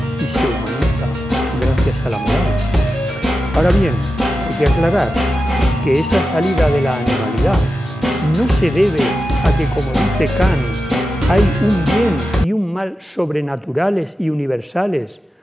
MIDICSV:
0, 0, Header, 1, 7, 480
1, 0, Start_track
1, 0, Key_signature, -5, "minor"
1, 0, Tempo, 480000
1, 1780, Time_signature, 4, 2, 24, 8
1, 12441, End_track
2, 0, Start_track
2, 0, Title_t, "Lead electric guitar"
2, 0, Program_c, 0, 29
2, 2126, Note_on_c, 0, 80, 87
2, 2269, Note_off_c, 0, 80, 0
2, 2290, Note_on_c, 0, 77, 69
2, 2431, Note_off_c, 0, 77, 0
2, 2450, Note_on_c, 0, 75, 72
2, 2591, Note_off_c, 0, 75, 0
2, 2611, Note_on_c, 0, 77, 75
2, 2751, Note_off_c, 0, 77, 0
2, 2776, Note_on_c, 0, 75, 86
2, 2933, Note_off_c, 0, 75, 0
2, 2933, Note_on_c, 0, 73, 85
2, 3072, Note_off_c, 0, 73, 0
2, 3089, Note_on_c, 0, 70, 84
2, 3541, Note_off_c, 0, 70, 0
2, 4218, Note_on_c, 0, 77, 83
2, 4665, Note_off_c, 0, 77, 0
2, 4689, Note_on_c, 0, 80, 83
2, 4850, Note_off_c, 0, 80, 0
2, 4850, Note_on_c, 0, 77, 83
2, 5301, Note_off_c, 0, 77, 0
2, 5325, Note_on_c, 0, 80, 77
2, 5623, Note_off_c, 0, 80, 0
2, 5638, Note_on_c, 0, 82, 75
2, 6094, Note_off_c, 0, 82, 0
2, 6118, Note_on_c, 0, 78, 80
2, 7507, Note_off_c, 0, 78, 0
2, 9004, Note_on_c, 0, 80, 82
2, 9644, Note_off_c, 0, 80, 0
2, 9644, Note_on_c, 0, 78, 82
2, 9922, Note_off_c, 0, 78, 0
2, 9966, Note_on_c, 0, 77, 65
2, 10107, Note_off_c, 0, 77, 0
2, 10136, Note_on_c, 0, 75, 70
2, 10286, Note_off_c, 0, 75, 0
2, 10286, Note_on_c, 0, 73, 88
2, 10427, Note_off_c, 0, 73, 0
2, 10453, Note_on_c, 0, 70, 90
2, 11367, Note_off_c, 0, 70, 0
2, 12441, End_track
3, 0, Start_track
3, 0, Title_t, "Electric slide guitar"
3, 0, Program_c, 1, 29
3, 25, Note_on_c, 1, 70, 72
3, 177, Note_off_c, 1, 70, 0
3, 192, Note_on_c, 1, 73, 71
3, 340, Note_off_c, 1, 73, 0
3, 346, Note_on_c, 1, 70, 90
3, 497, Note_off_c, 1, 70, 0
3, 507, Note_on_c, 1, 75, 87
3, 658, Note_off_c, 1, 75, 0
3, 669, Note_on_c, 1, 70, 93
3, 819, Note_off_c, 1, 70, 0
3, 828, Note_on_c, 1, 73, 73
3, 979, Note_off_c, 1, 73, 0
3, 991, Note_on_c, 1, 70, 71
3, 1141, Note_off_c, 1, 70, 0
3, 1151, Note_on_c, 1, 70, 86
3, 1611, Note_off_c, 1, 70, 0
3, 11226, Note_on_c, 1, 65, 82
3, 11230, Note_on_c, 1, 73, 89
3, 11374, Note_off_c, 1, 65, 0
3, 11379, Note_off_c, 1, 73, 0
3, 11386, Note_on_c, 1, 65, 81
3, 11391, Note_on_c, 1, 73, 85
3, 11531, Note_off_c, 1, 65, 0
3, 11540, Note_off_c, 1, 73, 0
3, 11543, Note_on_c, 1, 65, 64
3, 11550, Note_on_c, 1, 73, 78
3, 11689, Note_off_c, 1, 65, 0
3, 11699, Note_off_c, 1, 73, 0
3, 11706, Note_on_c, 1, 61, 58
3, 11715, Note_on_c, 1, 70, 63
3, 11851, Note_off_c, 1, 61, 0
3, 11859, Note_off_c, 1, 70, 0
3, 11866, Note_on_c, 1, 61, 71
3, 11871, Note_on_c, 1, 70, 86
3, 12011, Note_off_c, 1, 61, 0
3, 12016, Note_off_c, 1, 70, 0
3, 12023, Note_on_c, 1, 61, 72
3, 12028, Note_on_c, 1, 70, 77
3, 12170, Note_off_c, 1, 61, 0
3, 12178, Note_off_c, 1, 70, 0
3, 12190, Note_on_c, 1, 70, 84
3, 12441, Note_off_c, 1, 70, 0
3, 12441, End_track
4, 0, Start_track
4, 0, Title_t, "Overdriven electric guitar"
4, 0, Program_c, 2, 29
4, 0, Note_on_c, 2, 51, 76
4, 0, Note_on_c, 2, 58, 90
4, 308, Note_off_c, 2, 51, 0
4, 309, Note_off_c, 2, 58, 0
4, 336, Note_on_c, 2, 51, 77
4, 340, Note_on_c, 2, 60, 84
4, 626, Note_off_c, 2, 51, 0
4, 629, Note_off_c, 2, 60, 0
4, 662, Note_on_c, 2, 51, 74
4, 667, Note_on_c, 2, 60, 90
4, 804, Note_off_c, 2, 51, 0
4, 806, Note_off_c, 2, 60, 0
4, 819, Note_on_c, 2, 51, 79
4, 824, Note_on_c, 2, 58, 81
4, 1268, Note_off_c, 2, 51, 0
4, 1270, Note_off_c, 2, 58, 0
4, 1297, Note_on_c, 2, 51, 79
4, 1300, Note_on_c, 2, 60, 88
4, 1587, Note_off_c, 2, 51, 0
4, 1589, Note_off_c, 2, 60, 0
4, 1623, Note_on_c, 2, 51, 65
4, 1624, Note_on_c, 2, 60, 75
4, 1765, Note_off_c, 2, 51, 0
4, 1766, Note_off_c, 2, 60, 0
4, 1774, Note_on_c, 2, 46, 79
4, 1777, Note_on_c, 2, 53, 83
4, 2225, Note_off_c, 2, 46, 0
4, 2227, Note_off_c, 2, 53, 0
4, 2256, Note_on_c, 2, 46, 90
4, 2260, Note_on_c, 2, 55, 95
4, 2547, Note_off_c, 2, 46, 0
4, 2549, Note_off_c, 2, 55, 0
4, 2577, Note_on_c, 2, 46, 72
4, 2582, Note_on_c, 2, 55, 84
4, 2722, Note_off_c, 2, 46, 0
4, 2724, Note_off_c, 2, 55, 0
4, 2740, Note_on_c, 2, 46, 74
4, 2748, Note_on_c, 2, 53, 93
4, 3189, Note_off_c, 2, 46, 0
4, 3193, Note_off_c, 2, 53, 0
4, 3220, Note_on_c, 2, 46, 74
4, 3223, Note_on_c, 2, 55, 88
4, 3509, Note_off_c, 2, 46, 0
4, 3511, Note_off_c, 2, 55, 0
4, 3544, Note_on_c, 2, 46, 71
4, 3545, Note_on_c, 2, 55, 79
4, 3686, Note_off_c, 2, 46, 0
4, 3686, Note_off_c, 2, 55, 0
4, 3703, Note_on_c, 2, 46, 78
4, 3706, Note_on_c, 2, 53, 89
4, 4150, Note_off_c, 2, 46, 0
4, 4152, Note_off_c, 2, 53, 0
4, 4177, Note_on_c, 2, 46, 69
4, 4180, Note_on_c, 2, 55, 94
4, 4468, Note_off_c, 2, 46, 0
4, 4469, Note_off_c, 2, 55, 0
4, 4500, Note_on_c, 2, 46, 75
4, 4507, Note_on_c, 2, 55, 86
4, 4642, Note_off_c, 2, 46, 0
4, 4647, Note_off_c, 2, 55, 0
4, 4654, Note_on_c, 2, 46, 70
4, 4660, Note_on_c, 2, 53, 88
4, 5105, Note_off_c, 2, 46, 0
4, 5108, Note_off_c, 2, 53, 0
4, 5137, Note_on_c, 2, 46, 75
4, 5142, Note_on_c, 2, 55, 87
4, 5427, Note_off_c, 2, 46, 0
4, 5430, Note_off_c, 2, 55, 0
4, 5460, Note_on_c, 2, 46, 72
4, 5466, Note_on_c, 2, 55, 68
4, 5603, Note_off_c, 2, 46, 0
4, 5606, Note_off_c, 2, 55, 0
4, 5612, Note_on_c, 2, 51, 73
4, 5618, Note_on_c, 2, 58, 81
4, 6063, Note_off_c, 2, 51, 0
4, 6067, Note_off_c, 2, 58, 0
4, 6094, Note_on_c, 2, 51, 78
4, 6100, Note_on_c, 2, 60, 82
4, 6385, Note_off_c, 2, 51, 0
4, 6388, Note_off_c, 2, 60, 0
4, 6422, Note_on_c, 2, 51, 66
4, 6424, Note_on_c, 2, 60, 90
4, 6563, Note_off_c, 2, 51, 0
4, 6565, Note_off_c, 2, 60, 0
4, 6580, Note_on_c, 2, 51, 73
4, 6582, Note_on_c, 2, 58, 91
4, 7027, Note_off_c, 2, 51, 0
4, 7028, Note_off_c, 2, 58, 0
4, 7059, Note_on_c, 2, 51, 85
4, 7069, Note_on_c, 2, 60, 91
4, 7347, Note_off_c, 2, 51, 0
4, 7352, Note_off_c, 2, 60, 0
4, 7376, Note_on_c, 2, 51, 70
4, 7383, Note_on_c, 2, 60, 82
4, 7520, Note_off_c, 2, 51, 0
4, 7524, Note_off_c, 2, 60, 0
4, 7541, Note_on_c, 2, 46, 73
4, 7544, Note_on_c, 2, 53, 94
4, 7987, Note_off_c, 2, 46, 0
4, 7988, Note_off_c, 2, 53, 0
4, 8021, Note_on_c, 2, 46, 81
4, 8025, Note_on_c, 2, 55, 83
4, 8308, Note_off_c, 2, 46, 0
4, 8310, Note_off_c, 2, 55, 0
4, 8343, Note_on_c, 2, 46, 70
4, 8350, Note_on_c, 2, 55, 78
4, 8483, Note_off_c, 2, 46, 0
4, 8487, Note_off_c, 2, 55, 0
4, 8498, Note_on_c, 2, 46, 78
4, 8503, Note_on_c, 2, 53, 84
4, 8946, Note_off_c, 2, 46, 0
4, 8948, Note_off_c, 2, 53, 0
4, 8975, Note_on_c, 2, 46, 83
4, 8982, Note_on_c, 2, 55, 94
4, 9265, Note_off_c, 2, 46, 0
4, 9268, Note_off_c, 2, 55, 0
4, 9298, Note_on_c, 2, 46, 66
4, 9308, Note_on_c, 2, 55, 88
4, 9441, Note_off_c, 2, 46, 0
4, 9446, Note_off_c, 2, 55, 0
4, 9463, Note_on_c, 2, 46, 72
4, 9470, Note_on_c, 2, 53, 81
4, 9908, Note_off_c, 2, 46, 0
4, 9911, Note_off_c, 2, 53, 0
4, 9943, Note_on_c, 2, 46, 90
4, 9948, Note_on_c, 2, 55, 88
4, 10229, Note_off_c, 2, 46, 0
4, 10232, Note_off_c, 2, 55, 0
4, 10265, Note_on_c, 2, 46, 75
4, 10273, Note_on_c, 2, 55, 83
4, 10404, Note_off_c, 2, 46, 0
4, 10408, Note_off_c, 2, 55, 0
4, 10417, Note_on_c, 2, 46, 73
4, 10421, Note_on_c, 2, 53, 94
4, 10865, Note_off_c, 2, 46, 0
4, 10867, Note_off_c, 2, 53, 0
4, 10893, Note_on_c, 2, 46, 82
4, 10902, Note_on_c, 2, 55, 82
4, 11184, Note_off_c, 2, 46, 0
4, 11189, Note_off_c, 2, 55, 0
4, 11223, Note_on_c, 2, 46, 81
4, 11226, Note_on_c, 2, 55, 85
4, 11364, Note_off_c, 2, 46, 0
4, 11365, Note_off_c, 2, 55, 0
4, 11381, Note_on_c, 2, 46, 78
4, 11384, Note_on_c, 2, 53, 83
4, 11828, Note_off_c, 2, 46, 0
4, 11829, Note_off_c, 2, 53, 0
4, 11862, Note_on_c, 2, 46, 81
4, 11867, Note_on_c, 2, 55, 85
4, 12150, Note_off_c, 2, 46, 0
4, 12152, Note_off_c, 2, 55, 0
4, 12177, Note_on_c, 2, 46, 76
4, 12186, Note_on_c, 2, 55, 83
4, 12321, Note_off_c, 2, 46, 0
4, 12326, Note_off_c, 2, 55, 0
4, 12337, Note_on_c, 2, 46, 73
4, 12344, Note_on_c, 2, 53, 81
4, 12441, Note_off_c, 2, 46, 0
4, 12441, Note_off_c, 2, 53, 0
4, 12441, End_track
5, 0, Start_track
5, 0, Title_t, "Upright bass"
5, 0, Program_c, 3, 32
5, 0, Note_on_c, 3, 39, 83
5, 324, Note_off_c, 3, 39, 0
5, 340, Note_on_c, 3, 34, 90
5, 638, Note_off_c, 3, 34, 0
5, 818, Note_on_c, 3, 37, 84
5, 1285, Note_off_c, 3, 37, 0
5, 1304, Note_on_c, 3, 36, 84
5, 1768, Note_off_c, 3, 36, 0
5, 1782, Note_on_c, 3, 34, 89
5, 2080, Note_off_c, 3, 34, 0
5, 2261, Note_on_c, 3, 32, 85
5, 2726, Note_off_c, 3, 32, 0
5, 2743, Note_on_c, 3, 34, 83
5, 3207, Note_off_c, 3, 34, 0
5, 3228, Note_on_c, 3, 36, 83
5, 3690, Note_off_c, 3, 36, 0
5, 3702, Note_on_c, 3, 37, 87
5, 4167, Note_off_c, 3, 37, 0
5, 4183, Note_on_c, 3, 34, 90
5, 4480, Note_off_c, 3, 34, 0
5, 4662, Note_on_c, 3, 36, 80
5, 5126, Note_off_c, 3, 36, 0
5, 5137, Note_on_c, 3, 37, 75
5, 5603, Note_off_c, 3, 37, 0
5, 5621, Note_on_c, 3, 39, 89
5, 6086, Note_off_c, 3, 39, 0
5, 6103, Note_on_c, 3, 41, 93
5, 6566, Note_off_c, 3, 41, 0
5, 6579, Note_on_c, 3, 42, 81
5, 6877, Note_off_c, 3, 42, 0
5, 7059, Note_on_c, 3, 44, 85
5, 7524, Note_off_c, 3, 44, 0
5, 7537, Note_on_c, 3, 46, 86
5, 8002, Note_off_c, 3, 46, 0
5, 8015, Note_on_c, 3, 39, 94
5, 8482, Note_off_c, 3, 39, 0
5, 8496, Note_on_c, 3, 37, 82
5, 8962, Note_off_c, 3, 37, 0
5, 8980, Note_on_c, 3, 36, 82
5, 9444, Note_off_c, 3, 36, 0
5, 9455, Note_on_c, 3, 34, 80
5, 9921, Note_off_c, 3, 34, 0
5, 9941, Note_on_c, 3, 32, 85
5, 10404, Note_off_c, 3, 32, 0
5, 10415, Note_on_c, 3, 34, 78
5, 10882, Note_off_c, 3, 34, 0
5, 10900, Note_on_c, 3, 36, 90
5, 11364, Note_off_c, 3, 36, 0
5, 11375, Note_on_c, 3, 37, 80
5, 11842, Note_off_c, 3, 37, 0
5, 11864, Note_on_c, 3, 39, 90
5, 12327, Note_off_c, 3, 39, 0
5, 12337, Note_on_c, 3, 37, 79
5, 12441, Note_off_c, 3, 37, 0
5, 12441, End_track
6, 0, Start_track
6, 0, Title_t, "Muted upright bass strokes"
6, 663, Note_on_c, 9, 29, 39
6, 763, Note_off_c, 9, 29, 0
6, 2104, Note_on_c, 9, 29, 43
6, 2204, Note_off_c, 9, 29, 0
6, 4506, Note_on_c, 9, 29, 40
6, 4606, Note_off_c, 9, 29, 0
6, 6903, Note_on_c, 9, 29, 38
6, 7003, Note_off_c, 9, 29, 0
6, 12441, End_track
7, 0, Start_track
7, 0, Title_t, "Drums"
7, 181, Note_on_c, 9, 42, 57
7, 281, Note_off_c, 9, 42, 0
7, 336, Note_on_c, 9, 42, 80
7, 353, Note_on_c, 9, 38, 105
7, 436, Note_off_c, 9, 42, 0
7, 453, Note_off_c, 9, 38, 0
7, 661, Note_on_c, 9, 42, 57
7, 761, Note_off_c, 9, 42, 0
7, 819, Note_on_c, 9, 36, 111
7, 819, Note_on_c, 9, 42, 79
7, 919, Note_off_c, 9, 36, 0
7, 919, Note_off_c, 9, 42, 0
7, 1141, Note_on_c, 9, 42, 59
7, 1241, Note_off_c, 9, 42, 0
7, 1299, Note_on_c, 9, 42, 69
7, 1316, Note_on_c, 9, 38, 94
7, 1399, Note_off_c, 9, 42, 0
7, 1416, Note_off_c, 9, 38, 0
7, 1620, Note_on_c, 9, 36, 75
7, 1622, Note_on_c, 9, 42, 57
7, 1720, Note_off_c, 9, 36, 0
7, 1722, Note_off_c, 9, 42, 0
7, 1776, Note_on_c, 9, 42, 82
7, 1779, Note_on_c, 9, 36, 115
7, 1876, Note_off_c, 9, 42, 0
7, 1879, Note_off_c, 9, 36, 0
7, 2101, Note_on_c, 9, 42, 57
7, 2201, Note_off_c, 9, 42, 0
7, 2258, Note_on_c, 9, 42, 84
7, 2275, Note_on_c, 9, 38, 98
7, 2358, Note_off_c, 9, 42, 0
7, 2375, Note_off_c, 9, 38, 0
7, 2579, Note_on_c, 9, 42, 61
7, 2679, Note_off_c, 9, 42, 0
7, 2736, Note_on_c, 9, 42, 96
7, 2739, Note_on_c, 9, 36, 116
7, 2836, Note_off_c, 9, 42, 0
7, 2839, Note_off_c, 9, 36, 0
7, 3060, Note_on_c, 9, 42, 66
7, 3160, Note_off_c, 9, 42, 0
7, 3222, Note_on_c, 9, 42, 80
7, 3240, Note_on_c, 9, 38, 102
7, 3322, Note_off_c, 9, 42, 0
7, 3340, Note_off_c, 9, 38, 0
7, 3542, Note_on_c, 9, 36, 70
7, 3543, Note_on_c, 9, 42, 59
7, 3642, Note_off_c, 9, 36, 0
7, 3643, Note_off_c, 9, 42, 0
7, 3701, Note_on_c, 9, 36, 104
7, 3702, Note_on_c, 9, 42, 79
7, 3801, Note_off_c, 9, 36, 0
7, 3802, Note_off_c, 9, 42, 0
7, 4026, Note_on_c, 9, 42, 56
7, 4126, Note_off_c, 9, 42, 0
7, 4179, Note_on_c, 9, 42, 78
7, 4196, Note_on_c, 9, 38, 105
7, 4279, Note_off_c, 9, 42, 0
7, 4296, Note_off_c, 9, 38, 0
7, 4503, Note_on_c, 9, 42, 57
7, 4603, Note_off_c, 9, 42, 0
7, 4661, Note_on_c, 9, 36, 106
7, 4664, Note_on_c, 9, 42, 76
7, 4761, Note_off_c, 9, 36, 0
7, 4764, Note_off_c, 9, 42, 0
7, 4983, Note_on_c, 9, 42, 62
7, 5083, Note_off_c, 9, 42, 0
7, 5140, Note_on_c, 9, 42, 63
7, 5157, Note_on_c, 9, 38, 99
7, 5240, Note_off_c, 9, 42, 0
7, 5257, Note_off_c, 9, 38, 0
7, 5480, Note_on_c, 9, 38, 58
7, 5580, Note_off_c, 9, 38, 0
7, 5589, Note_on_c, 9, 38, 81
7, 5621, Note_on_c, 9, 36, 102
7, 5626, Note_on_c, 9, 42, 85
7, 5689, Note_off_c, 9, 38, 0
7, 5721, Note_off_c, 9, 36, 0
7, 5726, Note_off_c, 9, 42, 0
7, 5943, Note_on_c, 9, 42, 56
7, 6043, Note_off_c, 9, 42, 0
7, 6100, Note_on_c, 9, 42, 80
7, 6117, Note_on_c, 9, 38, 109
7, 6200, Note_off_c, 9, 42, 0
7, 6217, Note_off_c, 9, 38, 0
7, 6426, Note_on_c, 9, 42, 64
7, 6526, Note_off_c, 9, 42, 0
7, 6577, Note_on_c, 9, 36, 112
7, 6580, Note_on_c, 9, 42, 88
7, 6677, Note_off_c, 9, 36, 0
7, 6680, Note_off_c, 9, 42, 0
7, 6903, Note_on_c, 9, 42, 65
7, 7003, Note_off_c, 9, 42, 0
7, 7058, Note_on_c, 9, 42, 77
7, 7075, Note_on_c, 9, 38, 100
7, 7158, Note_off_c, 9, 42, 0
7, 7175, Note_off_c, 9, 38, 0
7, 7377, Note_on_c, 9, 36, 75
7, 7378, Note_on_c, 9, 42, 64
7, 7477, Note_off_c, 9, 36, 0
7, 7478, Note_off_c, 9, 42, 0
7, 7535, Note_on_c, 9, 36, 104
7, 7539, Note_on_c, 9, 42, 87
7, 7635, Note_off_c, 9, 36, 0
7, 7639, Note_off_c, 9, 42, 0
7, 7856, Note_on_c, 9, 42, 62
7, 7956, Note_off_c, 9, 42, 0
7, 8013, Note_on_c, 9, 42, 77
7, 8030, Note_on_c, 9, 38, 100
7, 8113, Note_off_c, 9, 42, 0
7, 8130, Note_off_c, 9, 38, 0
7, 8336, Note_on_c, 9, 42, 55
7, 8436, Note_off_c, 9, 42, 0
7, 8495, Note_on_c, 9, 36, 117
7, 8497, Note_on_c, 9, 42, 90
7, 8595, Note_off_c, 9, 36, 0
7, 8597, Note_off_c, 9, 42, 0
7, 8820, Note_on_c, 9, 42, 62
7, 8920, Note_off_c, 9, 42, 0
7, 8972, Note_on_c, 9, 42, 81
7, 8989, Note_on_c, 9, 38, 106
7, 9072, Note_off_c, 9, 42, 0
7, 9089, Note_off_c, 9, 38, 0
7, 9296, Note_on_c, 9, 36, 71
7, 9300, Note_on_c, 9, 42, 51
7, 9317, Note_on_c, 9, 38, 29
7, 9396, Note_off_c, 9, 36, 0
7, 9400, Note_off_c, 9, 42, 0
7, 9417, Note_off_c, 9, 38, 0
7, 9455, Note_on_c, 9, 36, 115
7, 9456, Note_on_c, 9, 42, 79
7, 9555, Note_off_c, 9, 36, 0
7, 9556, Note_off_c, 9, 42, 0
7, 9776, Note_on_c, 9, 42, 58
7, 9876, Note_off_c, 9, 42, 0
7, 9934, Note_on_c, 9, 42, 77
7, 9951, Note_on_c, 9, 38, 97
7, 10034, Note_off_c, 9, 42, 0
7, 10051, Note_off_c, 9, 38, 0
7, 10255, Note_on_c, 9, 42, 57
7, 10355, Note_off_c, 9, 42, 0
7, 10415, Note_on_c, 9, 36, 102
7, 10415, Note_on_c, 9, 42, 83
7, 10515, Note_off_c, 9, 36, 0
7, 10515, Note_off_c, 9, 42, 0
7, 10733, Note_on_c, 9, 42, 59
7, 10833, Note_off_c, 9, 42, 0
7, 10896, Note_on_c, 9, 42, 76
7, 10912, Note_on_c, 9, 38, 101
7, 10996, Note_off_c, 9, 42, 0
7, 11012, Note_off_c, 9, 38, 0
7, 11216, Note_on_c, 9, 36, 69
7, 11217, Note_on_c, 9, 42, 61
7, 11316, Note_off_c, 9, 36, 0
7, 11317, Note_off_c, 9, 42, 0
7, 11374, Note_on_c, 9, 42, 88
7, 11376, Note_on_c, 9, 36, 110
7, 11474, Note_off_c, 9, 42, 0
7, 11476, Note_off_c, 9, 36, 0
7, 11695, Note_on_c, 9, 42, 62
7, 11795, Note_off_c, 9, 42, 0
7, 11856, Note_on_c, 9, 42, 85
7, 11873, Note_on_c, 9, 38, 96
7, 11956, Note_off_c, 9, 42, 0
7, 11973, Note_off_c, 9, 38, 0
7, 12178, Note_on_c, 9, 42, 62
7, 12278, Note_off_c, 9, 42, 0
7, 12333, Note_on_c, 9, 42, 90
7, 12336, Note_on_c, 9, 36, 102
7, 12433, Note_off_c, 9, 42, 0
7, 12436, Note_off_c, 9, 36, 0
7, 12441, End_track
0, 0, End_of_file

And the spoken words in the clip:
y se humaniza gracias a la moral. Ahora bien, hay que aclarar que esa salida de la animalidad no se debe a que, como dice Kant, hay un bien y un mal sobrenaturales y universales